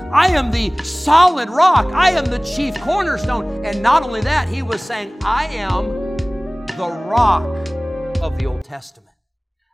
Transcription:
Already playing: analog synth pad F#3 D#4 A#4, fm electric piano A#3 C#4 D#4 F4 G4 G#4, soft synth lead F#5
0.04 808-style bass F#2
0.29 808-style bass C#2, kick, closed hi-hat
0.53 kick
0.78 cross-stick, closed hi-hat
1.27 closed hi-hat
1.74 808-style bass F1, analog synth pad F3 G#4, fm electric piano G#3 C4 D#4 G4, soft synth lead C5, kick, closed hi-hat
1.99 fm electric piano C3 G#3 D#4 A#4, soft synth lead C#5
2.25 808-style bass F1, kick, closed hi-hat
2.52 soft synth lead D#5
2.75 soft synth lead F5, cross-stick, closed hi-hat
2.95 soft synth lead D5
2.99 808-style bass C2, soft synth lead D#5
3.22 808-style bass F1, fm electric piano G#3 C4 D#4 A#4, kick, closed hi-hat
3.49 soft synth lead C#5
3.73 soft synth lead C5, closed hi-hat
4.22 808-style bass F2, kick, closed hi-hat
4.72 cross-stick, closed hi-hat
5.21 808-style bass F1, closed hi-hat
5.68 808-style bass D#1, analog synth pad D#3 C#4 G4, fm electric piano A#3 C#4 F4, kick, closed hi-hat
5.72 fm electric piano G4, soft synth lead C5
5.93 fm electric piano A#3 C#4 F4 F#4
5.97 soft synth lead C#5
6.03 fm electric piano G4
6.19 808-style bass D#1, kick, closed hi-hat
6.46 soft synth lead D#5
6.68 soft synth lead F5, cross-stick, closed hi-hat
6.96 soft synth lead D#5
7.15 808-style bass D#2, fm electric piano A#3 C#4 F4, kick, closed hi-hat
7.19 fm electric piano G4
7.44 soft synth lead C#5
7.66 soft synth lead C5, closed hi-hat
7.91 808-style bass F1
8.15 808-style bass D#2, kick, closed hi-hat
8.40 kick

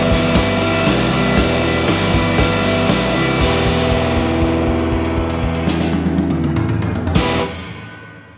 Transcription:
Already playing: picked electric bass G1, overdriven electric guitar E3 G3 B3 E4
0.11 overdriven electric guitar E3 G3 B3 E4, kick
0.35 picked electric bass G1, overdriven electric guitar E3 G3 B3 E4, kick, snare, open hi-hat
0.62 overdriven electric guitar E3 G3 B3 E4
0.87 picked electric bass B1, overdriven electric guitar E3 G3 B3 E4, snare, open hi-hat
1.12 picked electric bass C2, overdriven electric guitar E3 G3 B3 E4
1.37 picked electric bass E1, overdriven electric guitar E3 G3 B3 E4, kick, snare, open hi-hat
1.62 overdriven electric guitar E3 G3 B3 E4
1.88 picked electric bass G1, overdriven electric guitar E3 G3 B3 E4, snare, open hi-hat
2.14 overdriven electric guitar E3 G3 B3 E4, kick
2.38 picked electric bass G1, overdriven electric guitar E3 G3 B3 E4, kick, snare, open hi-hat
2.64 overdriven electric guitar E3 G3 B3 E4
2.89 picked electric bass B1, overdriven electric guitar E3 G3 B3 E4, snare, open hi-hat
3.14 picked electric bass C2, overdriven electric guitar E3 G3 B3 E4
3.39 picked electric bass E1, overdriven electric guitar E3 B3 E4 G4, kick, crash
3.44 overdriven electric guitar B4
3.66 kick, crash
3.80 crash
3.91 kick, crash
4.05 crash
4.17 kick, crash
4.29 crash
4.42 kick, crash
4.53 crash
4.67 kick, crash
4.79 crash
4.92 kick, crash
5.05 crash
5.17 kick, crash
5.29 crash
5.43 kick, crash
5.55 crash
5.67 snare
5.80 snare
5.93 high tom
6.06 high tom
6.18 high tom
6.30 mid tom
6.44 mid tom
6.56 mid tom
6.69 mid tom
6.82 mid tom
6.95 floor tom
7.07 floor tom
7.15 picked electric bass E1, overdriven electric guitar E3 B3 E4 G4, kick, snare, crash
7.20 overdriven electric guitar B4

